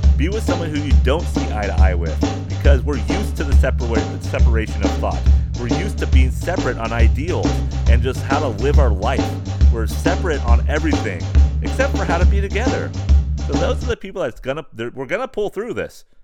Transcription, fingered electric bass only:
X:1
M:4/4
L:1/8
Q:"Swing" 1/4=138
K:G
V:1 name="Fingered electric bass" clef=bass
D,, D,, G,, G,, D,, D,, D,, D,, | D,, D,, G,, G,, D,, D,, D,, D,, | D,, D,, G,, G,, D,, D,, D,, B,,, | A,,, A,,, D,, D,, A,,, A,,, A,,, A,,, |
G,,, G,,, C,, C,, G,,, G,,, G,,, C,, | D,, D,, G,, G,, D,, D,, D,, D,, | D,, D,, G,, G,, D,, D,, D,, D,, | D,, D,, G,, G,, D,, D,, D,, D,, |]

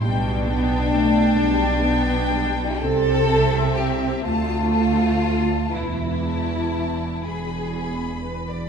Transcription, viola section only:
X:1
M:6/8
L:1/16
Q:3/8=40
K:Gmix
V:1 name="Viola section"
G,2 B,2 A,2 G,2 B,2 G,2 | C6 A,6 | E,8- E, z3 |]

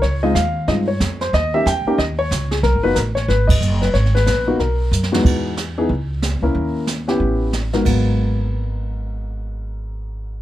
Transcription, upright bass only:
X:1
M:4/4
L:1/8
Q:"Swing" 1/4=184
K:G#m
V:1 name="Upright bass" clef=bass
C,,2 D,,2 =G,,2 ^E,,2 | D,,2 E,, z D,,2 C,,2 | (3B,,, G,,, F,,, =A,,,2 G,,,2 F,,,2 | G,,,2 A,,,2 B,,,2 F,,2 |
E,,4 C,,3 C,, | D,,4 =A,,,4 | G,,,8- | G,,,8 |]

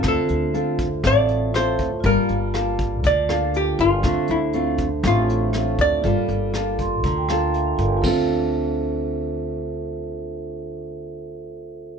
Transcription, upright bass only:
X:1
M:4/4
L:1/16
Q:1/4=120
K:Dm
V:1 name="Upright bass" clef=bass
D,, z D,,6 A,,,6 D,,2 | G,,, z G,,,6 D,,6 G,,,2 | D,, z D,,6 A,,,6 D,,2 | G,,, z G,,,6 D,,6 G,,,2 |
D,,16- | D,,16 |]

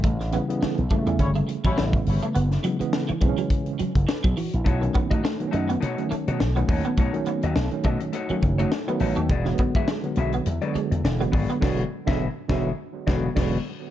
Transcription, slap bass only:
X:1
M:4/4
L:1/16
Q:"Swing 16ths" 1/4=104
K:Bmix
V:1 name="Slap bass" clef=bass
A,,,3 z2 B,,, z E,, =G,,,2 z A,,, A,,,2 G,,, z | F,,,2 z4 B,,, z4 F,,, z B,,, z ^A,,, | B,,,2 z4 F,,2 B,, z2 B,, B,,,2 D,, z | B,,, z2 D,, B,,, z B,, z3 F,,,2 z2 A,,, D,, |
E,,,2 z4 B,,,2 E,, z2 E,, E,,,2 G,,, z | E,,,2 z E,,,2 z E,,,2 z2 E,,,2 E,,,2 z2 |]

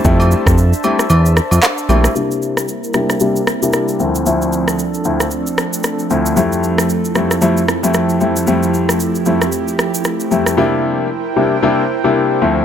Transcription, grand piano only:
X:1
M:4/4
L:1/16
Q:"Swing 16ths" 1/4=114
K:Cmix
V:1 name="Grand piano"
[G,A,CE]4 z2 [G,A,CE] z6 z [G,A,CE] z | [C,G,B,DE]4 z2 [C,G,B,DE] z [C,G,B,DE] z2 [C,G,B,DE]3 [D,,F,A,CE]2 | [D,,F,A,CE]4 z2 [D,,F,A,CE] z6 z [D,,F,A,CE]2 | [F,,G,A,CE]4 z2 [F,,G,A,CE] z [F,,G,A,CE] z2 [F,,G,A,CE]3 [F,,G,A,CE]2 |
[F,,G,A,CE]4 z2 [F,,G,A,CE] z6 z [F,,G,A,CE]2 | [C,G,B,DE]4 z2 [C,G,B,DE] z [C,G,B,DE] z2 [C,G,B,DE]3 [D,,F,A,CE]2 |]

